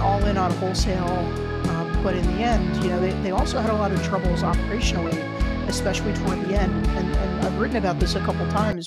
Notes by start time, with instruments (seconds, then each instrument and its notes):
Already playing: fingered electric bass A1, distorted electric guitar A2 E3 A3 C#4 E4, overdriven electric guitar A2, tonewheel organ A4
0.21 fingered electric bass E2, overdriven electric guitar A3, kick, ride
0.50 overdriven electric guitar E3, snare, ride
0.78 fingered electric bass E1, distorted electric guitar E3 G#3 B3, overdriven electric guitar E3, kick, ride
0.83 distorted electric guitar E4
1.06 overdriven electric guitar E3, tonewheel organ G#4, ride
1.36 ride
1.64 overdriven electric guitar E3, snare, ride
1.94 fingered electric bass E1, overdriven electric guitar G#3, kick, ride
2.22 fingered electric bass D2, overdriven electric guitar D3, distorted electric guitar D3 A3 D4, tonewheel organ F#4, kick, ride
2.26 distorted electric guitar F#4
2.51 fingered electric bass D2, overdriven electric guitar A3, kick, ride
2.80 overdriven electric guitar D3, snare, ride
3.08 overdriven electric guitar A3, ride
3.37 fingered electric bass E2, distorted electric guitar E3 G#3 B3 E4, overdriven electric guitar E3, tonewheel organ G#4, kick, ride
3.67 ride
3.94 overdriven electric guitar E3, tonewheel organ B4, snare, ride
4.12 snare
4.23 fingered electric bass E2, overdriven electric guitar G#3, kick, ride
4.52 fingered electric bass A1, distorted electric guitar A2 E3 A3 C#4 E4, overdriven electric guitar A2, tonewheel organ C#5, kick, ride
4.82 fingered electric bass E2, overdriven electric guitar A3, kick, ride
5.06 tonewheel organ C#5 E5
5.10 overdriven electric guitar E3, snare, ride
5.39 fingered electric bass E1, overdriven electric guitar E3, distorted electric guitar E3 G#3 B3, kick, ride
5.43 distorted electric guitar E4
5.68 overdriven electric guitar E3, tonewheel organ B4, ride
5.97 tonewheel organ B4, ride
6.25 overdriven electric guitar E3, tonewheel organ G#4, snare, ride
6.42 snare
6.56 fingered electric bass E1, overdriven electric guitar G#3, tonewheel organ A4, kick, ride
6.84 fingered electric bass D2, overdriven electric guitar D3, distorted electric guitar D3 A3 D4 F#4, kick, ride
7.13 fingered electric bass D2, overdriven electric guitar A3, kick, ride
7.42 overdriven electric guitar D3, snare, ride
7.71 overdriven electric guitar A3, ride
7.99 fingered electric bass E2, distorted electric guitar E3 G#3 B3 E4, overdriven electric guitar E3, kick, ride
8.04 tonewheel organ G#4
8.30 ride
8.57 overdriven electric guitar E3, snare, ride
8.62 tonewheel organ B4